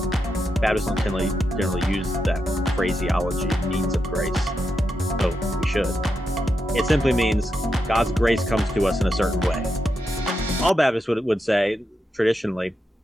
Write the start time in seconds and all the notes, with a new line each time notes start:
Already playing: F#3 C#4 F#4 C#5
0.03 F#1 F#4, closed hi-hat
0.14 kick, clap, closed hi-hat
0.24 A#1 A#3, closed hi-hat
0.35 A#1 F#3, open hi-hat
0.45 A#1, closed hi-hat
0.56 G3, kick, closed hi-hat
0.67 F#1 F#4, closed hi-hat
0.77 F#1, open hi-hat
0.88 F#1 A#3, closed hi-hat
0.98 F#3, kick, clap, closed hi-hat
1.09 F#1, closed hi-hat
1.19 F#1 G3, open hi-hat
1.30 F#1 F#4, closed hi-hat
1.41 kick, closed hi-hat
1.51 F#1 A#3, closed hi-hat
1.62 F#2 F#3, open hi-hat
1.72 F#1, closed hi-hat
1.83 G3, kick, clap, closed hi-hat
1.93 F#1 F#4, closed hi-hat
2.04 E1, open hi-hat
2.14 F#1 A#3, closed hi-hat
2.25 F#3, kick, closed hi-hat
2.36 A#1, closed hi-hat
2.46 A#1 G3, open hi-hat
2.57 A#1 F#4, closed hi-hat
2.67 kick, clap, closed hi-hat
2.78 F#1 A#3, closed hi-hat
2.88 F#1 F#3, open hi-hat
2.99 F#1, closed hi-hat
3.10 G3, kick, closed hi-hat
3.20 F#1 F#4, closed hi-hat
3.31 F#1, open hi-hat
3.41 F#1 G3, closed hi-hat
3.52 F#3, kick, clap, closed hi-hat
3.62 F#1 G3, closed hi-hat
3.73 F#1 G4, open hi-hat
3.83 F#1 G3, closed hi-hat
3.94 F#3 E4, kick, closed hi-hat
4.05 F#1, closed hi-hat, high woodblock
4.15 F#1 G3, open hi-hat
4.26 F#1 F#4, closed hi-hat
4.36 kick, clap, closed hi-hat
4.47 F#1 A#3, closed hi-hat, high woodblock
4.57 F#1 F#3, open hi-hat
4.68 F#1, closed hi-hat
4.78 G3, kick, closed hi-hat
4.89 F#1 F#4, closed hi-hat, high woodblock
5.00 F#2, open hi-hat
5.10 F#1 A#3, closed hi-hat
5.21 F#3, kick, clap, closed hi-hat, high woodblock
5.31 F#1, closed hi-hat
5.42 E1 G3, open hi-hat
5.52 F#1 F#4, closed hi-hat
5.63 kick, closed hi-hat, high woodblock
5.74 A#1 A#3, closed hi-hat
5.84 A#1 F#3, open hi-hat
5.95 A#1, closed hi-hat
6.05 G3, kick, clap, closed hi-hat, high woodblock
6.16 F#1 F#4, closed hi-hat
6.26 F#1, open hi-hat
6.37 F#1 A#3, closed hi-hat, high woodblock
6.48 F#3, kick, closed hi-hat
6.58 F#1, closed hi-hat
6.69 F#1 G3, open hi-hat
6.79 F#1 F#4, closed hi-hat, high woodblock
6.90 kick, clap, closed hi-hat
7.00 A#1 A#3, closed hi-hat
7.11 A#1 F#3, open hi-hat
7.21 A#1, closed hi-hat, high woodblock
7.32 G3, kick, closed hi-hat
7.43 F#1 F#4, closed hi-hat
7.53 F#1, open hi-hat, high woodblock
7.64 F#1 A#3, closed hi-hat
7.74 F#3, kick, clap, closed hi-hat
7.85 F#1, closed hi-hat
7.95 F#1 G3, open hi-hat, high woodblock
8.06 F#1 F#4, closed hi-hat
8.17 kick, closed hi-hat
8.27 F#1 A#3, closed hi-hat
8.38 F#2 F#3, open hi-hat, high woodblock
8.48 F#1, closed hi-hat
8.59 G3, kick, clap, closed hi-hat
8.69 F#1 F#4, closed hi-hat, high woodblock
8.80 E1, open hi-hat
8.90 F#1 A#3, closed hi-hat
9.01 F#3, kick, closed hi-hat
9.12 A#1, closed hi-hat, high woodblock
9.22 A#1 G3, open hi-hat
9.33 A#1 F#4, closed hi-hat
9.43 kick, clap, closed hi-hat
9.54 F#1 A#3, closed hi-hat, high woodblock
9.64 F#1 F#3, open hi-hat
9.75 F#1, closed hi-hat
9.86 G3, kick, closed hi-hat, reverse cymbal, high woodblock
9.96 F#1 F#4, closed hi-hat
10.07 E1, open hi-hat
10.17 E1 F#4, closed hi-hat
10.28 F#3, clap, closed hi-hat, high woodblock
10.38 F#1 A#3, closed hi-hat
10.49 F#1 F#3, snare, open hi-hat
10.59 F#1 A#3, snare, closed hi-hat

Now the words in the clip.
Baptists don't generally generally use that phraseology, means of grace, though we should. It simply means God's grace comes to us in a certain way. All Baptists would, would say, traditionally,